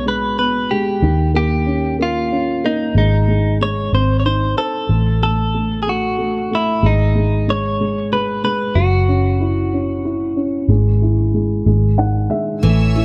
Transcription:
Already playing: B1 B2 G#3 B3
0.06 G#3 B4
0.39 B3 B4
0.71 G#3 G4
1.02 D#2 D#3
1.34 A#3 G4
1.66 C#4
1.99 A#3 F4
2.32 C#4
2.64 A#3 D#4
2.95 G#1 G#3 D#4
3.28 G#3
3.61 G#3 C#5
3.93 G#1 C4 C5
4.20 C#5
4.25 D#4 C5
4.57 A4 C5
4.89 A1 A3
5.22 A3 A4
5.54 A3
5.83 A3 G#4
5.89 F#4
6.18 A3
6.51 A3 E4
6.83 G#1 G#3 D#4
7.15 G#3
7.48 G#3 C#5
7.80 G#3
8.12 G#3 B4
8.44 G#3 B4
8.75 F#1 F#3 F#4
9.08 C#4
9.40 E4
9.73 C#4
10.05 E4
10.36 C#4
10.68 G#1 G#3
10.76 E4
11.02 E4
11.34 G#3
11.66 G#1 G#3
11.98 D#3 F#5
12.30 G#3 E5
12.62 A1 E3 A3 C#5 E5 G#5 E6
12.96 A3 E4

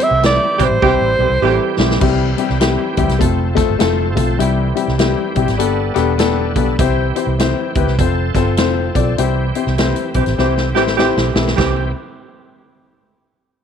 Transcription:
Already playing: E3 C4 G4
0.00 G3 C4 E4 G4 E5, closed hi-hat
0.11 C2
0.22 G3 C4 E4 G4 D5, snare, closed hi-hat
0.58 B1 E3 G3 C4 E4 G4, kick, closed hi-hat
0.63 C5
0.70 A1
0.81 C2 E3 G3 C4 E4 G4, kick
1.01 A1
1.18 B1 E3 G3 C4 E4 G4 A4
1.30 C2
1.42 A1 E3 G3 C4 E4 G4 A4
1.78 B1 G3 C4 E4 G4, snare
1.91 snare
2.00 C2 E3 G3 C4 E4 G4, kick, crash
2.37 G3 C4 E4 G4, closed hi-hat
2.50 C2, snare
2.60 G3 C4 E4 G4, snare, closed hi-hat
2.97 D2 G3 C4 E4 G4, kick, closed hi-hat
3.09 C2, snare, closed hi-hat
3.19 F1 F3 A3 C4 F4 A4, kick, closed hi-hat
3.55 A3 C4 F4 A4, kick, snare, closed hi-hat
3.69 G1
3.79 F1 A3 C4 F4 A4, snare, closed hi-hat
4.15 B1 A3 C4 F4 A4, kick, closed hi-hat
4.39 C2 E3 G3 C4 E4 G4, closed hi-hat
4.75 G3 C4 E4 G4, closed hi-hat
4.88 C2, snare
4.98 G3 C4 E4 G4, snare, closed hi-hat
5.35 B1 G3 C4 E4 G4, kick, closed hi-hat
5.48 A1, snare, closed hi-hat
5.57 G1 G3 B3 D4 G4 A4, closed hi-hat
5.94 E1 B3 D4 G4 A4, snare, closed hi-hat
6.18 B3 D4 G4 A4, snare, closed hi-hat
6.55 B1 B3 D4 G4 A4, kick, closed hi-hat
6.78 C2 E3 C4 E4 G4 C5, kick, closed hi-hat
7.15 C4 E4 G4 C5, closed hi-hat
7.27 C2
7.39 C4 E4 G4 C5, snare, closed hi-hat
7.75 D2 C4 E4 G4 B4, kick, closed hi-hat
7.87 C2, snare
7.98 F1 F3 C4 F4 A4 C5, kick, closed hi-hat
8.34 G1 C4 F4 A4 C5, kick, snare, closed hi-hat
8.57 F1 C4 F4 A4 C5, snare, closed hi-hat
8.95 B1 C4 F4 A4 D5, kick, closed hi-hat
9.18 C2 E3 C4 E4 G4 C5, closed hi-hat
9.55 C4 E4 G4 C5, closed hi-hat
9.67 C2, snare
9.78 C4 E4 G4 C5, snare, closed hi-hat
9.96 closed hi-hat
10.14 B1 E3 C4 E4 G4 C5, kick, closed hi-hat
10.26 A1, snare, closed hi-hat
10.38 C2 E3 C4 E4 G4 C5, snare
10.57 snare
10.74 A1 E3 C4 E4 G4 C5, snare
10.87 snare
10.97 E3 C4 E4 G4 C5, snare
11.17 B1, snare
11.35 B1 C4 E4 G4 A4, snare
11.47 snare
11.56 C2 E3 C4 E4 G4 C5, kick, snare

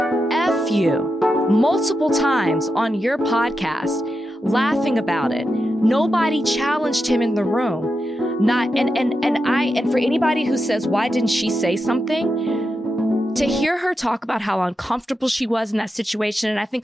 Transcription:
0.00 D5 F#5
0.11 B3 E4 G#4
0.46 C#4 E4 A4 C#5 E5
0.85 C#4 E4 A4
1.22 F#4 A4
1.35 C#4 E4 A4
1.71 C#4 E4 A4
2.09 C#4 E4 A4
2.45 C#4 E4 A4
3.19 C#4 E4 A4
3.83 C#4 E4 A4
4.45 A3 C#4 E4 A4
4.72 C#4
4.83 C#4 E4 A4
5.07 C#4 E4 A4
5.23 B3
5.45 A3 C#4 E4 F#4
5.55 A3
5.64 A3
5.71 A3
5.78 A3 C#4
5.82 A3 E4 A4
5.93 A3
6.00 A3
6.07 A3
6.19 C#4 E4 A4
6.44 B3 E4 G#4
6.83 B3 E4 B4
7.08 B3 E4 G#4
7.44 B3 E4 G#4
7.82 B3 E4 G#4
8.19 B3 E4 F#4
8.45 B3 D4 F#4
8.73 C#4
8.83 B3 D4 F#4
9.07 B3 D4 F#4
9.23 D4
9.45 B3 D4 F#4
9.57 B3
9.65 B3
9.71 B3
9.79 B3
9.84 B3 D4 G#4
9.93 B3
10.01 B3
10.08 B3
10.21 B3 D4 F#4
10.46 G#3 B3 E4
10.83 G#3 B3 C#4
11.09 G#3 B3 E4
11.46 G#3 B3 E4
11.85 G#3 B3 E4
12.21 G#3 B3 E4
12.47 A3 C#4 E4
12.84 A3 C#4 E4
12.98 A3
13.09 A3 C#4 F#4
13.36 B3
13.45 A3 C#4 E4

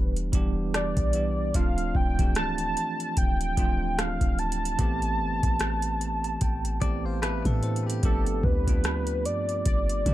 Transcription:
Already playing: E1 E3 G3 B3 D4 G4 B4
0.17 closed hi-hat
0.32 E1 E3 G3 B3 D4 G4, kick, closed hi-hat
0.74 D5, cross-stick, closed hi-hat
0.97 B1, kick, closed hi-hat
1.13 E3 G3 B3 D4 G4, closed hi-hat
1.54 D1 F3 A3 C4 D4 F4 F5, kick, closed hi-hat
1.78 closed hi-hat
1.95 D1 G5, kick
2.18 E3 A3 C4 D4 G4, kick, closed hi-hat
2.35 C1 A5, cross-stick, closed hi-hat
2.58 D1, closed hi-hat
2.77 closed hi-hat
3.00 closed hi-hat
3.17 D1 G5, kick, closed hi-hat
3.41 closed hi-hat
3.57 D1 F3 A3 C4 D4 F4, kick, closed hi-hat
3.99 F5, cross-stick, closed hi-hat
4.21 D1, kick, closed hi-hat
4.39 A5, closed hi-hat
4.52 closed hi-hat
4.65 closed hi-hat
4.78 A1 E3 A3 B3 C4 G4, kick, closed hi-hat
5.02 closed hi-hat
5.20 G1
5.43 A1, kick, closed hi-hat
5.59 cross-stick, closed hi-hat
5.82 closed hi-hat
6.01 A5, closed hi-hat
6.24 A5, closed hi-hat
6.41 A1 G5, kick, closed hi-hat
6.65 closed hi-hat
6.81 A1 E3 A3 B3 C4 G4 D5, kick, closed hi-hat
7.05 C5 F5
7.22 B3 G4 B4 E5, cross-stick, closed hi-hat
7.45 A2 D4 A4 B4, kick, closed hi-hat
7.63 E4 C5, closed hi-hat
7.76 closed hi-hat
7.86 C4 G4 A4, closed hi-hat
8.03 G1 F3 A3 B3 D4 G4 A4, kick, closed hi-hat
8.26 closed hi-hat
8.43 D2 B4, kick
8.67 F3 A3 B3 D4 F4, kick, closed hi-hat
8.84 cross-stick, closed hi-hat
9.07 closed hi-hat
9.25 G2 D5, closed hi-hat
9.49 closed hi-hat
9.66 G1 D5, kick, closed hi-hat
9.89 closed hi-hat
10.05 B2 F3 A3 B3 D4 G4, kick, closed hi-hat

